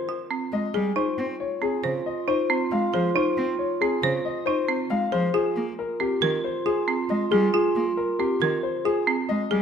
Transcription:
Already playing: clarinet F4, grand piano C5
0.09 marimba F4
0.31 marimba C4
0.52 cello G#3, grand piano D#5
0.74 cello G3, grand piano G#4, marimba G#4
0.96 marimba D#4, clarinet F4, grand piano C5
1.18 cello C4
1.40 grand piano C#5
1.62 marimba C4, grand piano G#4
1.83 cello C#3, marimba C5
2.06 grand piano D#5
2.28 marimba D#4, grand piano C5
2.50 marimba C4
2.71 cello G#3, grand piano F5
2.93 cello F3, marimba G#4, grand piano C5
3.15 marimba D#4, grand piano C5
3.37 cello C4
3.59 grand piano C#5
3.81 marimba C4, grand piano G#4
4.03 cello C#3, marimba C5
4.25 grand piano D#5
4.46 marimba D#4, grand piano C5
4.68 marimba C4
4.90 cello G#3, grand piano F5
5.12 cello F3, marimba G#4, grand piano C5
5.34 marimba F4, clarinet F4, grand piano G#4
5.56 cello A#3
5.79 grand piano A#4
6.00 marimba C4, grand piano G4
6.21 cello D#3, marimba A#4
6.44 grand piano C5
6.66 marimba F4, grand piano G#4
6.88 marimba C4
7.09 cello G#3, grand piano D#5
7.31 cello G3, grand piano G#4, marimba G#4
7.54 marimba F4, grand piano G#4
7.76 cello A#3
7.97 grand piano A#4
8.19 marimba C4, grand piano G4
8.41 cello D#3, marimba A#4
8.63 grand piano C5
8.85 marimba F4, grand piano G#4
9.07 marimba C4
9.29 cello G#3, grand piano D#5
9.51 cello G3, grand piano G#4, marimba G#4

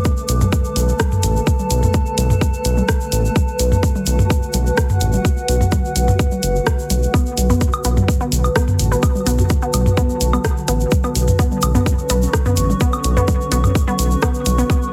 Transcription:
Already playing: ambient pad D3 B4 D6, synth texture A3 A4
0.05 kick, shaker
0.17 shaker
0.29 analog synth bass B1, closed hi-hat, shaker
0.39 ambient pad A5, mid tom, high tom, shaker
0.52 kick, shaker
0.65 shaker
0.76 analog synth bass B1, closed hi-hat, shaker
0.88 shaker
0.99 kick, cross-stick, high tom, shaker
1.12 mid tom, shaker
1.23 analog synth bass A1, closed hi-hat, shaker
1.36 shaker
1.47 kick, shaker
1.59 high tom, shaker
1.70 analog synth bass B1, closed hi-hat, shaker
1.83 mid tom, shaker
1.94 kick, shaker
2.06 shaker
2.18 analog synth bass B1, closed hi-hat, high tom, shaker
2.30 mid tom, shaker
2.41 kick, shaker
2.54 shaker
2.65 analog synth bass B1, closed hi-hat, shaker
2.77 high tom, shaker
2.89 kick, cross-stick, shaker
3.01 shaker
3.12 analog synth bass A1, closed hi-hat, shaker
3.25 shaker
3.36 synth texture F#4, kick, high tom, shaker
3.48 shaker
3.59 analog synth bass B1, closed hi-hat, shaker
3.72 mid tom, shaker
3.83 kick, shaker
3.95 high tom, shaker
4.06 analog synth bass B1, closed hi-hat, shaker
4.17 ambient pad F#5, mid tom, shaker
4.30 kick, shaker
4.43 shaker
4.53 analog synth bass B1, closed hi-hat, high tom, shaker
4.66 shaker
4.77 kick, cross-stick, shaker
4.89 mid tom, shaker
5.01 analog synth bass A1, closed hi-hat, shaker
5.13 high tom, shaker
5.25 kick, shaker
5.37 shaker
5.48 analog synth bass B1, closed hi-hat, shaker
5.61 mid tom, shaker
5.72 kick, high tom, shaker
5.85 shaker
5.96 analog synth bass B1, closed hi-hat, shaker
6.08 mid tom, shaker
6.19 kick, shaker
6.31 high tom, shaker
6.43 analog synth bass F#1, closed hi-hat, shaker
6.55 shaker
6.67 kick, cross-stick, shaker
6.79 shaker
6.90 analog synth bass B1, closed hi-hat, high tom, shaker
7.03 shaker
7.14 synth texture F#3 F#4, synth pluck B3, kick, high woodblock, shaker
7.26 shaker
7.38 analog synth bass B1, closed hi-hat, high tom, shaker
7.50 synth pluck B3, mid tom, shaker
7.61 kick, shaker
7.73 high woodblock, shaker
7.84 analog synth bass B1, synth pluck B3, closed hi-hat, shaker
7.95 ambient pad A5, mid tom, high tom, shaker
8.08 kick, shaker
8.21 synth pluck B3, shaker
8.32 analog synth bass B1, closed hi-hat, shaker
8.44 high woodblock, shaker
8.56 synth pluck B3, kick, cross-stick, high tom, shaker
8.68 mid tom, shaker
8.79 analog synth bass A1, closed hi-hat, shaker
8.92 synth pluck B3, shaker
9.03 kick, high woodblock, shaker
9.15 high tom, shaker
9.26 analog synth bass B1, synth pluck B3, closed hi-hat, shaker
9.38 mid tom, shaker
9.50 kick, shaker
9.62 synth pluck B3, shaker
9.74 analog synth bass B1, closed hi-hat, high tom, high woodblock, shaker
9.86 mid tom, shaker
9.97 synth pluck B3, kick, shaker
10.09 shaker
10.21 analog synth bass B1, closed hi-hat, shaker
10.33 synth pluck B3, high tom, high woodblock, shaker
10.45 kick, cross-stick, shaker
10.57 shaker
10.68 analog synth bass A1, synth pluck B3, closed hi-hat, shaker
10.80 shaker
10.91 synth texture C#4, kick, high tom, shaker
11.04 synth pluck B3, high woodblock, shaker
11.15 analog synth bass B1, closed hi-hat, shaker
11.28 mid tom, shaker
11.39 synth pluck B3, kick, shaker
11.51 high tom, shaker
11.62 analog synth bass B1, closed hi-hat, high woodblock, shaker
11.73 synth pluck B3, ambient pad C#6, mid tom, shaker
11.86 kick, shaker
11.98 shaker
12.10 analog synth bass B1, synth pluck B3, closed hi-hat, high tom, shaker
12.22 shaker
12.33 kick, cross-stick, high woodblock, shaker
12.46 synth pluck B3, mid tom, shaker
12.57 analog synth bass A1, closed hi-hat, shaker
12.70 high tom, shaker
12.81 synth pluck B3, kick, shaker
12.93 high woodblock, shaker
13.04 analog synth bass B1, closed hi-hat, shaker
13.17 synth pluck B3, mid tom, shaker
13.28 kick, high tom, shaker
13.41 shaker
13.52 analog synth bass B1, synth pluck B3, closed hi-hat, shaker
13.64 mid tom, high woodblock, shaker
13.75 kick, shaker
13.88 synth pluck B3, high tom, shaker
13.99 analog synth bass B1, closed hi-hat, shaker
14.11 shaker
14.22 synth pluck B3, kick, cross-stick, high woodblock, shaker
14.34 shaker
14.46 analog synth bass B1, closed hi-hat, high tom, shaker
14.58 synth pluck B3, shaker
14.70 synth pluck B3, synth texture F#4, kick, high woodblock, shaker
14.82 shaker

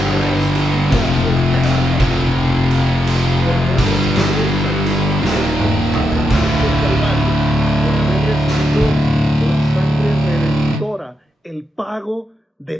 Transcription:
Already playing: picked electric bass G1, distorted electric guitar G2 D3 G3
0.55 crash
0.91 picked electric bass F1, distorted electric guitar F2 C3 F3, kick, crash
1.63 snare, crash
1.99 picked electric bass F1, distorted electric guitar F2 C3 F3, kick, crash
2.71 crash
3.07 crash
3.77 picked electric bass G1, distorted electric guitar G2 D3 G3, kick, crash
4.16 snare, crash
4.86 crash
5.23 picked electric bass D#1, distorted electric guitar D#2 A#2 D#3, snare
5.58 high tom
5.94 mid tom
6.12 floor tom
6.29 picked electric bass D1, distorted electric guitar D2 A2 D3 A3, kick, crash
6.33 distorted electric guitar F4
8.48 snare
8.81 kick

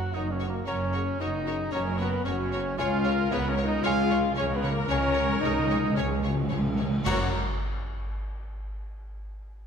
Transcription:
Already playing: french horn section F#4, cor anglais F#4, viola section A#4, trumpet F#5
0.13 double bass section F#1, cello section F#2, french horn section D#4, cor anglais D#4, viola section F#4, violin section F#4 A#4 C#5, trumpet D#5
0.31 cor anglais C#4, french horn section C#4, trumpet C#5
0.40 violin section F#4 A#4 C#5
0.49 cor anglais A#3, french horn section A#3, trumpet A#4
0.65 double bass section F#1, cello section F#2, french horn section C#4, cor anglais C#4, violin section F#4 A#4 C#5, viola section A#4, clarinet C#5, trumpet C#5, flute A#5
0.93 violin section F#4 A#4 C#5, viola section G#4
1.19 double bass section F#1, cello section F#2, french horn section D#4, cor anglais D#4, viola section F#4, violin section F#4 A#4 C#5, trumpet D#5
1.46 violin section F#4 A#4 C#5, viola section G#4
1.72 double bass section F#1, cello section F#2, cor anglais C#4, french horn section C#4, violin section F#4 A#4 C#5, viola section A#4, trumpet C#5, clarinet C#5, flute A#5
1.98 cor anglais B3, french horn section B3, violin section F#4 A#4 C#5, trumpet B4
2.25 double bass section F#1, cello section F#2, cor anglais C#4, french horn section C#4, violin section F#4 A#4 C#5, viola section F#4, trumpet C#5
2.52 violin section F#4 A#4 C#5
2.78 cello section C#2, double bass section C#2, timpani C#3, cor anglais F4, french horn section F4, violin section G#4 C#5, viola section G#4, clarinet C#5, trumpet F5, flute G#5
2.86 timpani C#3
2.93 timpani C#3
3.01 timpani C#3, violin section G#4 C#5
3.05 viola section A#4
3.17 timpani C#3
3.23 timpani C#3
3.31 cello section C#2, double bass section C#2, cor anglais B3, french horn section B3, violin section G#4 C#5, trumpet B4
3.39 timpani C#3
3.46 timpani C#3, cor anglais C#4, french horn section C#4
3.51 timpani C#3, trumpet C#5
3.57 violin section G#4 C#5
3.65 french horn section D#4, cor anglais D#4, trumpet D#5
3.75 timpani C#3
3.82 cello section C#2, double bass section C#2, timpani C#3, french horn section F4, cor anglais F4, viola section G#4, violin section G#4 C#5, clarinet C#5, flute G#5
3.86 timpani C#3, trumpet F5
3.97 timpani C#3
4.09 violin section G#4 C#5
4.19 timpani C#3
4.26 timpani C#3
4.34 double bass section C#2, cello section C#2, timpani C#3, cor anglais C#4, french horn section C#4, violin section G#4 C#5, viola section A#4
4.39 timpani C#3, trumpet C#5
4.50 timpani C#3, cor anglais B3
4.55 timpani C#3, french horn section B3, trumpet B4
4.63 timpani C#3, violin section G#4 C#5
4.70 timpani C#3, cor anglais A#3, french horn section A#3, trumpet A#4
4.78 timpani C#3
4.85 timpani C#3, french horn section C#4, cor anglais C#4, violin section C#5
4.90 double bass section C#2, cello section C#2, timpani C#3, violin section G#4 C#5, clarinet C#5, trumpet C#5, flute G#5
5.07 timpani C#3
5.15 timpani C#3, violin section G#4 C#5
5.22 timpani C#3
5.29 timpani C#3
5.36 timpani C#3
5.40 double bass section C#2, cello section C#2, timpani C#3, cor anglais D#4, french horn section D#4, violin section G#4 C#5, trumpet D#5
5.51 timpani C#3
5.59 timpani C#3
5.67 timpani C#3, violin section G#4 C#5
5.75 timpani C#3
5.81 timpani C#3
5.90 timpani C#3, french horn section C#4
5.95 double bass section C#2, cello section C#2, timpani C#3, cor anglais C#4, viola section G#4, violin section G#4 C#5, clarinet C#5, trumpet C#5, flute G#5
6.05 timpani C#3
6.12 timpani C#3
6.19 timpani C#3, violin section C#5
6.24 viola section F#4, violin section G#4 C#5
6.28 timpani C#3
6.35 timpani C#3
6.43 timpani C#3
6.49 double bass section C#2, cello section C#2, timpani C#3, viola section F4, violin section G#4 C#5
6.59 timpani C#3
6.67 timpani C#3
6.75 timpani C#3, violin section C#5
6.79 timpani C#3, violin section G#4 C#5
6.91 timpani C#3
6.97 timpani C#3
7.05 double bass section F#1, timpani F#2, cello section F#2, viola section F#4, french horn section F#4, cor anglais F#4, trumpet F#4, violin section A#4 C#5, clarinet C#5, flute A#5, concert bass drum, crash

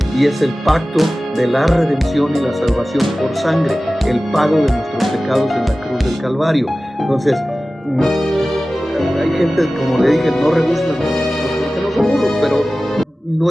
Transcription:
Already playing: french horn section G#3
0.01 upright piano C#3 F3 G#3, tonewheel organ F3 G#3 C#4 G#4, french horn section C#4 F4 G#4, kick, crash
0.36 closed hi-hat
0.69 kick, closed hi-hat
1.00 snare, clap, closed hi-hat
1.35 closed hi-hat
1.68 upright piano F5, kick, closed hi-hat
1.93 upright piano F5
2.00 upright piano F#2 C#3 A#3 D#5, tonewheel organ F#3 A#3 C#4 A#4, french horn section A#3 F#4 A#4, kick, closed hi-hat
2.35 upright piano C#5, closed hi-hat
2.52 upright piano A#4
2.67 upright piano C5, kick, closed hi-hat
2.99 upright piano G2 E3 A#3 C#5, tonewheel organ G3 C#4 E4 A#4, french horn section E4 G4, snare, clap, closed hi-hat
3.18 upright piano D#5
3.35 upright piano E5, closed hi-hat
3.53 upright piano C#5
3.69 upright piano D#5, closed hi-hat
3.87 upright piano E5
3.99 upright piano G#2 F3 G#3 F5, french horn section G#3 F4 G#4, tonewheel organ G#3 C#4 F4 C5, kick, closed hi-hat
4.08 tonewheel organ C#5
4.35 upright piano C#5, closed hi-hat
4.53 upright piano D#5
4.68 upright piano F5, kick, closed hi-hat
4.95 upright piano F5
5.00 upright piano G#2 F#3 C4 F#5, tonewheel organ G#3 D#4 F#4 C5, french horn section C4 D#4 F#4 G#4, snare, clap, closed hi-hat
5.34 upright piano D#5, closed hi-hat
5.50 upright piano F5
5.67 kick, closed hi-hat
6.00 upright piano C#3 F3 G#3, kick, crash
6.67 upright piano G#5
6.99 upright piano A#2 D3 G#3 G5
7.32 upright piano F5
7.48 upright piano D5
7.98 upright piano D#2 G3 D#4 F#4 A#4, tonewheel organ A#3 G4
8.03 string section G4 A#4 D#5, upright piano G4
8.37 string section D5
8.70 string section E4 C5
8.98 upright piano F#1 F#2 C#4 E4 F#4 A#4 D#5, tonewheel organ E3 F#3 A#3 C#4 F#4
9.07 upright piano E5
9.69 string section A#4
9.98 upright piano B1 B2 D#4 F#4 A#4, tonewheel organ B3 D#4 F#4
10.03 string section D#4 F#4 B4
10.07 upright piano B4
10.69 string section C#5
10.98 upright piano D#2 D#3 B3 D#4 F#4 A#4 C#5, tonewheel organ G3 B3 C#4 D#4 A#4, string section A#4
11.02 string section G4 D#5, upright piano G4
11.97 upright piano G#1 G#2 A#3 D#4 G#4, tonewheel organ B2 D#4, string section G#4 B4 D#5
12.03 upright piano B3
12.66 string section D#4 A4 C5
12.97 upright piano F1 F2 G3 C4 D#4 F4 A4, tonewheel organ G3 C4 D#4 F4 A4

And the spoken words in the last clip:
y es el pacto de la redención y la salvación por sangre, el pago de nuestros pecados en la cruz del Calvario. Entonces, mm, hay gente, como le dije, no rebuznan porque no son burros, pero no